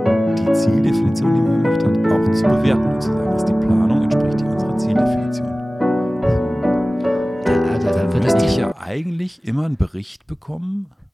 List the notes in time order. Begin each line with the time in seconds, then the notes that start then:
0.05 A2 E4 C#5
0.26 E3
0.46 C#4 E4 C#5
0.67 A2
0.86 E3
1.04 A2
1.24 E3
1.46 C#4
1.64 E3 B4
1.85 A2
2.04 E3 A4
2.26 A2
2.44 D2 F#4 D5
2.65 A2
2.85 D3
3.05 A3
3.25 F#3
3.47 A3
3.68 A2
3.90 D4
4.11 D3 A4 D5
4.34 A3
4.54 F#3
4.75 A3
4.95 B2 D5 F#5
5.80 F#3 B3 D4 F#4 B4
6.22 A4 C#5
6.63 F#3 B3 D4 B4 D5
7.04 A4 C#5
7.46 E2 G4 B4
7.86 B4 D5
8.26 G3 B3 E4 B4 E5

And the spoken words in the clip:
die Zieldefinition, die man gemacht hat, auch zu bewerten und zu sagen, ist die Planung, entspricht die unserer Zieldefinition. Puh. Da, also, da Dann müsste ich ja eigentlich immer einen Bericht bekommen